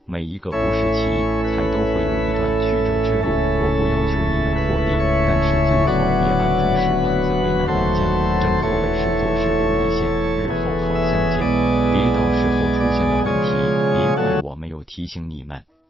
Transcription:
0.52 A1 A2 A3 C#4 E4 C#5
1.44 B4
2.34 A4
3.23 C#1 C#2 A3 C#4 E4 A4
4.56 B4
5.00 C#5
5.87 D1 D2 F#3 B3 F#4 D5
6.77 B4
7.68 D#1 D#2 F#3 A3 A4 C5
8.62 E1 E2 E3 A3 A4 C#5
10.49 E1 E2 E3 B3 G#4
10.95 E5
11.40 B1 B2 G#3 B3 G#4 D5
12.80 D5
13.26 C#3 F3 G#3 G#4 C#5
14.17 D3 F#3 A3 F#4 A4

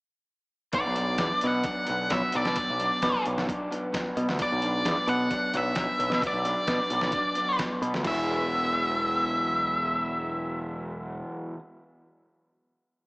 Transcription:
0.73 B1 B2 F#3 B3 D5, kick, closed hi-hat
0.86 B1
0.96 B2 F#3 D4, closed hi-hat
1.18 E2 B2 F#3 B3, kick, snare, closed hi-hat
1.41 B2 F#3, closed hi-hat
1.47 F#5
1.64 B2 F#3 D4, kick, closed hi-hat
1.86 B1 B2 F#3 B3, closed hi-hat
2.10 B1 B2 F#3 E5, kick, snare, closed hi-hat
2.32 B1 B2 F#3 B3, closed hi-hat
2.37 D5
2.45 B2, snare
2.56 B2 F#3, kick, closed hi-hat
2.70 B1
2.79 B2 F#3 D4, closed hi-hat
3.02 B2 F#3 B3, kick, snare, closed hi-hat
3.24 B1 B2 F#3, closed hi-hat
3.38 snare
3.47 B2 F#3 D4, kick, closed hi-hat
3.71 B2 F#3 B3, closed hi-hat
3.92 B2 F#3, kick, snare, closed hi-hat
4.16 B2 F#3 B3, closed hi-hat
4.29 D2, snare
4.39 B2 F#3 D5, kick, closed hi-hat
4.52 B1
4.62 B2 F#3 D4, closed hi-hat
4.85 E2 B2 F#3 B3, kick, snare, closed hi-hat
5.07 B2 F#3 F#5, closed hi-hat
5.31 B2 F#3 D4, kick, closed hi-hat
5.54 B1 B2 F#3 B3 E5, closed hi-hat
5.75 B1 B2 F#3, kick, snare, closed hi-hat
5.98 B1 B2 F#3 B3, closed hi-hat
6.10 B2, snare
6.21 B2 F#3, kick, closed hi-hat
6.27 D5
6.33 B1
6.45 B2 F#3 D4, closed hi-hat
6.67 B2 F#3 B3, kick, snare, closed hi-hat
6.90 B1 B2 F#3, closed hi-hat
7.01 snare
7.12 B2 F#3 D4, kick, closed hi-hat
7.35 B2 F#3 B3, closed hi-hat
7.58 B2 F#3, kick, snare, closed hi-hat
7.82 B2 F#3 B3, closed hi-hat
7.94 D2, snare
8.03 E1 E2 B2 E3 F#3 G#3 B3 E4, kick, crash
8.07 B3 G#4 E5

